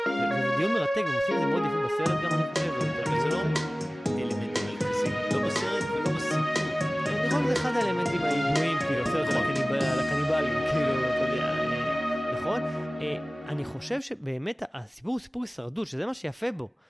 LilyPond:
<<
  \new Staff \with { instrumentName = "Analog synth lead" } { \time 4/4 \key ees \minor \tempo 4 = 120 f''8 des''4. des''8 bes'8 aes'4 | ees''8 ees''8 des''16 des''8. bes'4. r8 | r4. ces''8 ees''8. des''16 bes'4 | des''8 ees''4 des''8 ees''8 ces''8 bes'4 |
f''4 ees''8 des''8 ees''4. ees''8~ | ees''1~ | ees''1 | }
  \new Staff \with { instrumentName = "FM electric piano" } { \time 4/4 \key ees \minor <aes des' f'>4 r4. <aes des' f'>4 r8 | <bes ees' ges'>4 r4. <bes ees' ges'>4 r8 | <ces' ees' aes'>4 r4. <ces' ees' aes'>4 r8 | <bes ees' ges'>4 r4. <bes ees' ges'>4 r8 |
<aes des' f'>4 r4 <bes ees' f'>8 <bes ees' f'>4 <bes ees' ges'>8~ | <bes ees' ges'>1~ | <bes ees' ges'>1 | }
  \new Staff \with { instrumentName = "String machine" } { \time 4/4 \key ees \minor r1 | <ees bes des' ges'>1 | <aes ces' ees' bes'>1 | <ees bes des' ges'>1 |
<des f' aes'>2 <aes bes ees'>4. <ees bes des' ges'>8~ | <ees bes des' ges'>1~ | <ees bes des' ges'>1 | }
  \new Staff \with { instrumentName = "FM bass" } { \clef bass \time 4/4 \key ees \minor r1 | ees,16 r16 ees16 r16 ees,16 r16 ees,16 r16 ees,16 r16 ees,16 ees,16 ees,16 r16 ges,,16 r16 | aes,,16 r16 aes,16 r16 aes,,16 r16 aes,,16 r16 aes,,16 r16 aes,,16 aes,,16 aes,,16 r16 des,16 r16 | ees,16 r16 ees16 r16 ees,16 r16 ees,16 r16 ees,16 r16 ees,16 ees,16 ees,16 r16 ces,16 r16 |
des,16 r16 des16 r16 des,16 r16 des,16 r16 bes,,16 r16 bes,,16 bes,,16 bes,,16 r16 ees,8~ | ees,1~ | ees,1 | }
  \new DrumStaff \with { instrumentName = "Drums" } \drummode { \time 4/4 r4 r4 r4 r4 | <hh bd>8 hh8 <hh sn>8 <hh bd>8 <hh bd>8 hh8 <hh sn>8 hh8 | <hh bd>8 hh8 <hh sn>8 <hh bd>8 <hh bd>8 <hh bd>8 <hh sn>8 <hh bd>8 | <hh bd>8 hh8 <hh sn>8 <hh bd>8 <hh bd>8 hh8 <hh sn>8 hh8 |
<hh bd>8 hh8 <hh sn>8 <hh bd>8 <hh bd>8 <hh bd>8 <hh sn>8 <cymc bd>8 | r4 r4 r4 r4 | r4 r4 r4 r4 | }
>>